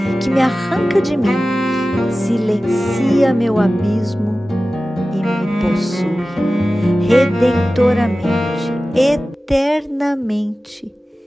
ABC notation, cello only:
X:1
M:4/4
L:1/8
Q:1/4=128
K:Bbm
V:1 name="Cello" clef=bass
=G, F,3 z C3 | B, =G,2 B,3 z2 | z6 B, A,- | A, G, F, A,2 z D B,- |
B, A, G, B,2 z3 |]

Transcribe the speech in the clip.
que me arranca de mim, silencia meu abismo e me possui redentoramente, eternamente,